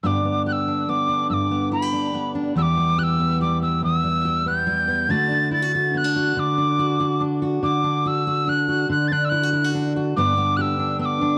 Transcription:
0.03 steel-string acoustic guitar G2 D3 B3 D4 G4, tin whistle D6 E6
0.25 steel-string acoustic guitar B3
0.46 steel-string acoustic guitar G4, tin whistle F#6
0.53 tin whistle E6
0.68 steel-string acoustic guitar D4
0.89 steel-string acoustic guitar B3, tin whistle D6
1.09 steel-string acoustic guitar D4
1.30 steel-string acoustic guitar G2, tin whistle E6
1.34 tin whistle D6
1.51 steel-string acoustic guitar B3
1.72 steel-string acoustic guitar E4, tin whistle B5
1.82 steel-string acoustic guitar G4
1.93 steel-string acoustic guitar D4
2.14 steel-string acoustic guitar B3
2.35 steel-string acoustic guitar D4
2.55 steel-string acoustic guitar E2 E3 G3 B3 G4, tin whistle E6
2.62 tin whistle D6
2.77 steel-string acoustic guitar G3
2.98 steel-string acoustic guitar G4, tin whistle F#6
3.04 tin whistle E6
3.19 steel-string acoustic guitar B3
3.41 steel-string acoustic guitar G3, tin whistle D6
3.63 steel-string acoustic guitar B3, tin whistle E6
3.83 steel-string acoustic guitar E2, tin whistle E6
4.04 steel-string acoustic guitar G3
4.25 steel-string acoustic guitar G4
4.46 steel-string acoustic guitar B3, tin whistle G6
4.67 steel-string acoustic guitar G3
4.88 steel-string acoustic guitar B3
5.09 steel-string acoustic guitar D3 A3 D4 F#4, tin whistle A6
5.31 steel-string acoustic guitar D4
5.51 steel-string acoustic guitar E4, tin whistle A6
5.63 steel-string acoustic guitar F#4
5.75 steel-string acoustic guitar F#4
5.94 steel-string acoustic guitar B3, tin whistle F#6
6.04 steel-string acoustic guitar D4
6.16 steel-string acoustic guitar F#4
6.37 steel-string acoustic guitar D3, tin whistle D6
6.58 steel-string acoustic guitar D4
6.79 steel-string acoustic guitar F#4
7.00 steel-string acoustic guitar F#4
7.21 steel-string acoustic guitar D4
7.42 steel-string acoustic guitar F#4
7.63 steel-string acoustic guitar D3, tin whistle D6
7.84 steel-string acoustic guitar D4
8.06 steel-string acoustic guitar F#4, tin whistle E6
8.27 steel-string acoustic guitar F#4
8.47 steel-string acoustic guitar D4, tin whistle F#6
8.68 steel-string acoustic guitar F#4
8.89 steel-string acoustic guitar D3, tin whistle F#6
9.08 steel-string acoustic guitar D4, tin whistle A6
9.12 tin whistle F#6
9.25 tin whistle E6
9.29 steel-string acoustic guitar E4, tin whistle F#6
9.43 steel-string acoustic guitar F#4
9.53 steel-string acoustic guitar E4
9.64 steel-string acoustic guitar F#4
9.75 steel-string acoustic guitar D4
9.96 steel-string acoustic guitar F#4
10.17 steel-string acoustic guitar G2 D3 B3 D4 G4, tin whistle D6
10.37 steel-string acoustic guitar B3
10.57 steel-string acoustic guitar G4, tin whistle F#6
10.62 tin whistle E6
10.79 steel-string acoustic guitar D4
10.99 steel-string acoustic guitar B3, tin whistle E6
11.05 tin whistle D6
11.21 steel-string acoustic guitar D4

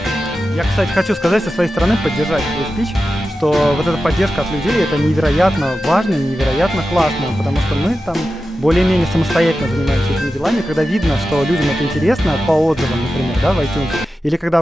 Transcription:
0.04 upright bass D2, distorted electric guitar D3, lead electric guitar C5, snare, open hi-hat
0.33 upright bass G1, distorted electric guitar G2, lead electric guitar A#4, open hi-hat
0.51 snare
0.61 upright bass G1, distorted electric guitar G2, lead electric guitar D5, kick, open hi-hat
0.90 lead electric guitar C5, open hi-hat
1.23 snare, open hi-hat
1.46 lead electric guitar D5
1.51 open hi-hat
1.75 lead electric guitar D5
1.79 upright bass G1, distorted electric guitar G2, kick, open hi-hat
2.05 lead electric guitar F5
2.09 open hi-hat
2.32 lead electric guitar G5
2.38 upright bass D2, distorted electric guitar D3, snare, open hi-hat
2.67 upright bass G1, distorted electric guitar G2, open hi-hat
2.95 upright bass G1, distorted electric guitar G2, kick, open hi-hat
3.24 lead electric guitar F#5, open hi-hat
3.52 upright bass F1, distorted electric guitar F2, snare, open hi-hat
3.82 open hi-hat
4.10 upright bass G1, distorted electric guitar G2, kick, open hi-hat
4.26 snare
4.39 open hi-hat
4.68 upright bass D2, distorted electric guitar D3, lead electric guitar C5, snare, open hi-hat
4.97 upright bass G1, distorted electric guitar G2, lead electric guitar A#4, open hi-hat
5.13 snare
5.25 upright bass G1, distorted electric guitar G2, lead electric guitar D5, kick, open hi-hat
5.54 lead electric guitar C5, open hi-hat
5.83 snare, open hi-hat
6.11 lead electric guitar D5, open hi-hat
6.40 upright bass G1, distorted electric guitar G2, lead electric guitar D5, kick, open hi-hat
6.69 lead electric guitar F5, open hi-hat
6.98 upright bass D2, distorted electric guitar D3, lead electric guitar G5, snare, open hi-hat
7.26 upright bass G1, distorted electric guitar G2, open hi-hat
7.42 snare
7.55 upright bass G1, distorted electric guitar G2, kick, open hi-hat
7.86 open hi-hat
8.14 snare, open hi-hat
8.43 open hi-hat
8.71 upright bass G1, distorted electric guitar G2, kick, open hi-hat
8.87 snare
9.01 open hi-hat
9.29 upright bass D2, distorted electric guitar D3, lead electric guitar C5, snare, open hi-hat
9.57 upright bass G1, distorted electric guitar G2, lead electric guitar A#4, open hi-hat
9.74 snare
9.87 upright bass G1, distorted electric guitar G2, kick, open hi-hat
10.16 lead electric guitar C5, open hi-hat
10.44 lead electric guitar D5, snare, open hi-hat
10.73 open hi-hat
11.02 upright bass G1, distorted electric guitar G2, kick, open hi-hat
11.06 lead electric guitar D5
11.18 snare
11.31 open hi-hat
11.61 upright bass D2, distorted electric guitar D3, snare, open hi-hat
11.90 upright bass G1, distorted electric guitar G2, open hi-hat
12.18 upright bass G1, distorted electric guitar G2, kick, open hi-hat
12.48 open hi-hat
12.76 upright bass F1, distorted electric guitar F2, snare, open hi-hat
13.06 open hi-hat
13.34 upright bass G1, distorted electric guitar G2, kick, open hi-hat
13.63 open hi-hat
13.91 upright bass D2, distorted electric guitar D3, lead electric guitar C5, snare, open hi-hat

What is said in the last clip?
Я, кстати, хочу сказать со своей стороны, поддержать свой спич, что вот эта поддержка от людей, это невероятно важно и невероятно классно, потому что мы там более-менее самостоятельно занимаемся этими делами, когда видно, что людям это интересно, по отзывам, например, да, в iTunes, или когда